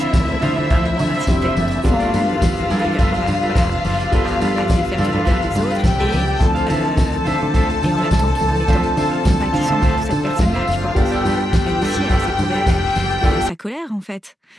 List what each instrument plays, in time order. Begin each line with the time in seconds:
Already playing: tonewheel organ D3 F3 A3 C4 D4, grand piano F3 C4 D4 E4 A4, violin section E4 E5
0.00 clean electric guitar F4 C5 F5, closed hi-hat
0.13 fingered electric bass D2, muted clean electric guitar stroke, kick, snare, closed hi-hat, tambourine, high conga
0.28 muted clean electric guitar stroke, closed hi-hat
0.42 fingered electric bass D3, clean electric guitar F4 C5 F5, open hi-hat, tambourine, muted conga, low conga
0.56 fingered electric bass D3, clean electric guitar F4 C5 E5, closed hi-hat
0.70 fingered electric bass D2, clean electric guitar F4 C5 E5, kick, closed hi-hat, tambourine, muted conga
0.85 muted clean electric guitar stroke, closed hi-hat
0.99 fingered electric bass D3, muted clean electric guitar stroke, open hi-hat, tambourine, muted conga, low conga
1.14 clean electric guitar F4 C5 E5, closed hi-hat, tambourine
1.27 fingered electric bass F1, grand piano F3 C4 D4 E4 G4, muted clean electric guitar stroke, kick, snare, closed hi-hat, tambourine, high conga
1.42 clean electric guitar F4 C5 E5, closed hi-hat
1.56 fingered electric bass F#1, muted clean electric guitar stroke, open hi-hat, tambourine, high conga
1.71 muted clean electric guitar stroke, closed hi-hat, tambourine
1.84 fingered electric bass G1, grand piano G3 B3 D4 F4 A4, tonewheel organ G3 A4 B4, violin section F4 F5, muted clean electric guitar stroke, kick, closed hi-hat, tambourine
2.00 clean electric guitar F4 A4 D5, closed hi-hat, tambourine
2.13 fingered electric bass G2, clean electric guitar F4 A4 B4, open hi-hat, tambourine, muted conga
2.28 muted clean electric guitar stroke, closed hi-hat
2.42 fingered electric bass G1, kick, snare, closed hi-hat, tambourine, high conga
2.57 muted clean electric guitar stroke, closed hi-hat
2.70 fingered electric bass G2, clean electric guitar F4 A4 B4, snare, open hi-hat, tambourine, muted conga
2.85 fingered electric bass G2, muted clean electric guitar stroke, closed hi-hat
2.98 fingered electric bass G1, clean electric guitar F4 A4 B4, kick, closed hi-hat, tambourine, muted conga
3.14 muted clean electric guitar stroke, closed hi-hat, tambourine
3.27 fingered electric bass G2, muted clean electric guitar stroke, open hi-hat, tambourine, muted conga, low conga
3.42 clean electric guitar F4 A4 B4, closed hi-hat, tambourine
3.55 fingered electric bass F1, muted clean electric guitar stroke, kick, snare, closed hi-hat, tambourine, high conga
3.71 muted clean electric guitar stroke, closed hi-hat
3.84 fingered electric bass F#1, open hi-hat, tambourine, high conga
3.99 muted clean electric guitar stroke, closed hi-hat, tambourine
4.12 fingered electric bass G1, grand piano G3 B3 D4 F4 A4, clean electric guitar F4 A4 B4, kick, closed hi-hat, tambourine
4.27 muted clean electric guitar stroke, closed hi-hat, tambourine
4.41 fingered electric bass G2, clean electric guitar F4 A4 B4, open hi-hat, tambourine, muted conga
4.56 clean electric guitar F4 A4 D5, closed hi-hat
4.69 fingered electric bass G1, muted clean electric guitar stroke, kick, snare, closed hi-hat, tambourine, high conga
4.85 muted clean electric guitar stroke, closed hi-hat
4.98 fingered electric bass G2, clean electric guitar F4 A4 D5, open hi-hat, tambourine, low conga
5.13 fingered electric bass G2, clean electric guitar F4 A4 B4, closed hi-hat
5.26 fingered electric bass G1, clean electric guitar F4 A4 B4, kick, closed hi-hat, tambourine, muted conga
5.42 muted clean electric guitar stroke, closed hi-hat, tambourine
5.55 fingered electric bass G2, muted clean electric guitar stroke, open hi-hat, tambourine, muted conga, low conga
5.69 clean electric guitar F4 A4 B4, closed hi-hat, tambourine
5.83 fingered electric bass C2, violin section G4 G5, muted clean electric guitar stroke, kick, snare, closed hi-hat, tambourine, high conga
5.98 clean electric guitar F4 A4 B4, closed hi-hat
6.12 fingered electric bass C#2, muted clean electric guitar stroke, open hi-hat, tambourine, high conga
6.27 muted clean electric guitar stroke, closed hi-hat
6.39 fingered electric bass D2, tonewheel organ D3 A3 C4 D4, grand piano F3 C4 D4 E4 A4, violin section A4 A5, muted clean electric guitar stroke, kick, closed hi-hat, tambourine
6.55 clean electric guitar F4 C5 F5, closed hi-hat, tambourine
6.68 fingered electric bass D3, clean electric guitar F4 C5 E5, open hi-hat, tambourine, muted conga
6.84 muted clean electric guitar stroke, closed hi-hat
6.97 fingered electric bass D2, kick, snare, closed hi-hat, tambourine, high conga
7.12 muted clean electric guitar stroke, closed hi-hat
7.25 fingered electric bass D3, clean electric guitar F4 C5 E5, open hi-hat, tambourine, muted conga
7.40 fingered electric bass D3, muted clean electric guitar stroke, closed hi-hat
7.54 fingered electric bass D2, clean electric guitar F4 C5 E5, kick, closed hi-hat, tambourine, muted conga
7.70 muted clean electric guitar stroke, closed hi-hat, tambourine
7.83 fingered electric bass D3, muted clean electric guitar stroke, open hi-hat, tambourine, muted conga, low conga
7.98 clean electric guitar F4 C5 E5, closed hi-hat
8.11 fingered electric bass C2, muted clean electric guitar stroke, kick, snare, closed hi-hat, tambourine, high conga
8.27 muted clean electric guitar stroke, closed hi-hat
8.40 fingered electric bass C#2, open hi-hat, tambourine, high conga
8.54 muted clean electric guitar stroke, closed hi-hat, tambourine
8.67 fingered electric bass D2, grand piano F3 C4 D4 F4 C5, clean electric guitar F4 C5 E5, kick, closed hi-hat, tambourine
8.83 muted clean electric guitar stroke, closed hi-hat, tambourine
8.97 fingered electric bass D3, clean electric guitar F4 C5 E5, open hi-hat, tambourine, muted conga
9.11 clean electric guitar F4 C5 F5, closed hi-hat
9.25 fingered electric bass D2, muted clean electric guitar stroke, kick, snare, closed hi-hat, tambourine, high conga
9.40 muted clean electric guitar stroke, closed hi-hat
9.53 fingered electric bass D3, clean electric guitar F4 C5 F5, open hi-hat, tambourine, muted conga, low conga
9.68 fingered electric bass D3, clean electric guitar F4 C5 E5, closed hi-hat
9.81 fingered electric bass D2, clean electric guitar F4 C5 E5, kick, closed hi-hat, tambourine, muted conga
9.97 muted clean electric guitar stroke, closed hi-hat
10.10 fingered electric bass D3, muted clean electric guitar stroke, open hi-hat, tambourine, muted conga, low conga
10.25 clean electric guitar F4 C5 E5, closed hi-hat
10.39 fingered electric bass F1, violin section F4 F5, kick, snare, closed hi-hat, tambourine, high conga
10.54 clean electric guitar F4 C5 E5, closed hi-hat
10.67 fingered electric bass F#1, muted clean electric guitar stroke, open hi-hat, tambourine, high conga
10.82 muted clean electric guitar stroke, closed hi-hat
10.95 fingered electric bass G1, grand piano G3 B3 D4 F4 A4, tonewheel organ G3 D4 F4 A4 B4, violin section G4 G5, muted clean electric guitar stroke, kick, closed hi-hat, tambourine
11.11 clean electric guitar F4 A4 D5, closed hi-hat, tambourine
11.25 fingered electric bass G2, clean electric guitar F4 A4 B4, open hi-hat, tambourine, muted conga
11.40 muted clean electric guitar stroke, closed hi-hat
11.53 fingered electric bass G1, kick, snare, closed hi-hat, tambourine, high conga
11.68 muted clean electric guitar stroke, closed hi-hat
11.81 fingered electric bass G2, clean electric guitar F4 A4 B4, snare, open hi-hat, tambourine
11.96 fingered electric bass G2, muted clean electric guitar stroke, closed hi-hat
12.09 fingered electric bass G1, clean electric guitar F4 A4 B4, kick, closed hi-hat, tambourine, muted conga
12.25 muted clean electric guitar stroke, closed hi-hat, tambourine
12.38 fingered electric bass G2, muted clean electric guitar stroke, open hi-hat, tambourine, muted conga, low conga
12.54 clean electric guitar F4 A4 B4, closed hi-hat
12.67 fingered electric bass F1, kick, snare, closed hi-hat, tambourine, high conga
12.83 muted clean electric guitar stroke, closed hi-hat
12.95 fingered electric bass F#1, open hi-hat, tambourine, high conga
13.10 muted clean electric guitar stroke, closed hi-hat, tambourine
13.22 fingered electric bass G1, grand piano G3 B3 D4 F4 G4, clean electric guitar F4 A4 B4, kick, high tom, tambourine
13.32 grand piano A4
13.38 muted clean electric guitar stroke